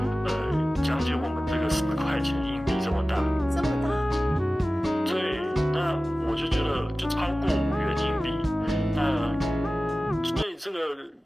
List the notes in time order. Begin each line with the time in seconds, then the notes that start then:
Already playing: G#1 G#3 B3 F#4 A#4 G#5
0.04 F#4, closed hi-hat
0.28 B3 F#4 A#4, cross-stick, closed hi-hat
0.51 D#2 D#4, kick, closed hi-hat
0.75 D#2 D#3 C#4, kick, closed hi-hat
0.99 D#2 B3 F#4 A#4, cross-stick, closed hi-hat
1.24 D#4, closed hi-hat
1.47 E3 B3 D#4, kick, closed hi-hat
1.69 C#2 C#3 B4 C#5 D#5, kick, cross-stick, closed hi-hat
1.75 E4
1.95 C#4, closed hi-hat
2.19 closed hi-hat
2.43 G#1, kick, closed hi-hat
2.64 F#2 F#3 A#3 E4 G4 A#4, kick, cross-stick, closed hi-hat
2.71 F#5
2.91 C#2, closed hi-hat
3.15 A#3 D#4 E4 G4, closed hi-hat
3.39 C#4, kick, closed hi-hat
3.60 B2 C#4 G#4, kick, cross-stick, closed hi-hat
3.64 B1 G#3 C#4 D#4 B4 D#5
3.88 G#4, closed hi-hat
4.10 G#3 C#4 D#4, cross-stick, closed hi-hat
4.36 F#2 F#4, kick, closed hi-hat
4.59 F#2 F#3, kick, closed hi-hat
4.64 E4
4.83 F#2 G#3 C#4 D#4, cross-stick, closed hi-hat
4.87 D#4
5.06 C#4 G#4 B4 C#5, closed hi-hat
5.11 F#4
5.32 F#4, kick, closed hi-hat
5.51 D3 C4 F#4
5.56 D2 C4 F#4 B4 E5, kick, cross-stick, closed hi-hat
5.80 E4, closed hi-hat
6.04 closed hi-hat
6.28 A1, kick, closed hi-hat
6.51 A1 A2 C4 F#4 B4, kick, cross-stick, closed hi-hat
6.75 A1, closed hi-hat
7.00 D4, closed hi-hat
7.24 C#4, kick, closed hi-hat
7.44 C#2 C#3 E3 B3 C#4 D#4 B4, kick, cross-stick, closed hi-hat
7.50 D#5
7.72 G#4, closed hi-hat
7.95 E3 B3 D#4, cross-stick, closed hi-hat
8.20 G#1 E4, kick, closed hi-hat
8.44 G#1 G#2 D#4, kick, closed hi-hat
8.66 G#1 E3 B3 C#4 D#4 B4 D#5, cross-stick, closed hi-hat
8.92 D#4, closed hi-hat
9.16 C#4, kick, closed hi-hat
9.37 A#1 A#2 E3 G#3 C#4 G#4 A#4, kick, cross-stick, closed hi-hat
9.42 C#4 E5
9.64 G#4, closed hi-hat
9.88 closed hi-hat
10.12 E2 E4, kick, closed hi-hat
10.33 D#2 D#3 B3 C#4 G4 B4, kick, cross-stick, closed hi-hat
10.37 D#4 D#5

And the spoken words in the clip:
呃，将近我们这个十块钱硬币这么大，这么大，对，那我就觉得就超过五元硬币，嗯哼，那所以这个